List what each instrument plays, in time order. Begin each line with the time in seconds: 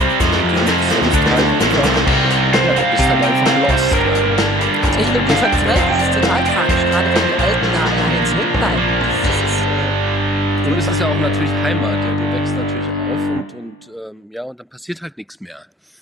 Already playing: distorted electric guitar C3 G3
0.00 distorted electric guitar C4
0.09 shaker
0.19 distorted electric guitar F2 C3 F3, picked electric bass F2, kick, snare, shaker
0.32 snare, shaker
0.43 picked electric bass F2
0.55 snare, shaker
0.66 distorted electric guitar F2 C3 F3, snare, shaker
0.78 shaker
0.90 distorted electric guitar F2 C3 F3, snare, shaker
1.01 picked electric bass D#2, snare, shaker
1.12 picked electric bass D2, distorted electric guitar D3 A3 D4, kick, shaker
1.25 snare, shaker
1.36 snare, shaker
1.48 shaker
1.59 picked electric bass A1, distorted electric guitar F2 C3 F3, snare, shaker
1.72 snare, shaker
1.82 picked electric bass C2, distorted electric guitar F2 C3 F3, snare, shaker
1.96 snare, shaker
2.06 picked electric bass C2, distorted electric guitar C3 G3 C4 D#4, kick, crash
2.29 distorted electric guitar G3 C4 D#4, closed hi-hat
2.52 distorted electric guitar C3 G3 C4 D#4, lead electric guitar C5, snare, closed hi-hat
2.75 distorted electric guitar C3 G3 C4 D#4, lead electric guitar F5, closed hi-hat
2.99 picked electric bass C3, kick, closed hi-hat
3.21 distorted electric guitar G3 C4 D#4, lead electric guitar G5, closed hi-hat
3.44 distorted electric guitar C3 G3 C4 D#4, snare, closed hi-hat
3.49 lead electric guitar F5
3.68 picked electric bass C2, lead electric guitar C5, kick, closed hi-hat
3.90 picked electric bass G1, distorted electric guitar G2 D3 G3 A#3 D4, lead electric guitar A#4, kick, closed hi-hat
4.14 distorted electric guitar G3 A#3 D4, closed hi-hat
4.36 distorted electric guitar G2 D3 G3 A#3 D4, snare, closed hi-hat
4.58 distorted electric guitar D3 G3 A#3 D4, closed hi-hat
4.63 distorted electric guitar G2
4.83 picked electric bass G1, kick, closed hi-hat
5.05 distorted electric guitar G3 A#3 D4, closed hi-hat
5.28 distorted electric guitar G2 D3 G3 A#3 D4, lead electric guitar F5, snare, closed hi-hat
5.43 lead electric guitar G5
5.52 picked electric bass E1, lead electric guitar D5, kick, closed hi-hat
5.67 lead electric guitar C5
5.75 picked electric bass F1, distorted electric guitar F2 C3 F3 A3 C4, lead electric guitar F5, kick, closed hi-hat
5.90 lead electric guitar G5
5.98 distorted electric guitar F3 A3 C4, lead electric guitar D5, closed hi-hat
6.14 lead electric guitar C5
6.21 distorted electric guitar F2 C3 F3 A3 C4, snare, closed hi-hat
6.25 lead electric guitar F5
6.37 lead electric guitar G5
6.44 distorted electric guitar C3 F3 A3 C4, closed hi-hat
6.48 distorted electric guitar F2, lead electric guitar D5
6.59 lead electric guitar C5
6.69 picked electric bass F2, lead electric guitar C5, kick, closed hi-hat
6.91 distorted electric guitar F3 A3 C4, closed hi-hat
7.14 distorted electric guitar F2 C3 F3 A3 C4, snare, closed hi-hat
7.38 picked electric bass A#1, distorted electric guitar A#2 F3 A#3 D4, kick, closed hi-hat
7.61 picked electric bass A#1, distorted electric guitar A#2 F3 A#3 D4, snare
7.74 snare
7.84 distorted electric guitar F3 A#3 D4, snare
7.97 snare
8.07 distorted electric guitar A#2 F3 A#3 D4, high tom
8.19 high tom
8.30 distorted electric guitar F3 A#3 D4, high tom
8.43 mid tom
8.54 picked electric bass A#1, kick, mid tom
8.66 mid tom
8.77 distorted electric guitar F3 A#3 D4, mid tom
8.81 distorted electric guitar A#2
8.89 mid tom
9.00 distorted electric guitar A#2 F3 A#3 D4, mid tom
9.13 floor tom
9.22 picked electric bass G1, distorted electric guitar G2 D3 G3, kick, crash